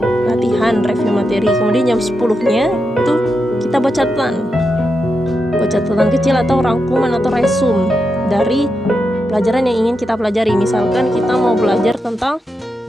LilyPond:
<<
  \new Staff \with { instrumentName = "Grand piano" } { \time 3/4 \key b \major \tempo 4 = 122 b'4 gis'4 r4 | dis''2 cis''4 | b'2 dis''4 | e''2 dis''4 |
cis''2 b'8 r8 | cis''4 dis''4 cis''4 | b'4 ais'4. r8 | ais''16 ais'16 fis''16 dis''16 fis''16 ais'16 fis''16 dis''16 fis''16 ais'16 fis''16 dis''16 | }
  \new Staff \with { instrumentName = "Grand piano" } { \time 3/4 \key b \major <b, gis>8 b8 fis8 b8 dis'8 gis8 | b,8 dis'8 gis8 dis'8 gis'8 ais8 | b,8 dis'8 gis8 dis'8 gis'8 ais8 | e,8 b8 b,8 b8 gis'8 gis8 |
e,8 b8 b,8 b8 gis'8 gis8 | fis,8 ais8 cis8 ais8 gis'8 gis8 | <fis, gis ais gis'>2. | \tuplet 3/2 { b,8 b8 fis8~ fis8 dis'8 fis8 dis'8 cis'8 dis'8 } | }
>>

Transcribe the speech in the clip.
latihan review materi. Kemudian jam 10-nya itu kita buat catatan. Buat catatan kecil atau rangkuman atau resum dari pelajaran yang ingin kita pelajari. Misalkan kita mau belajar tentang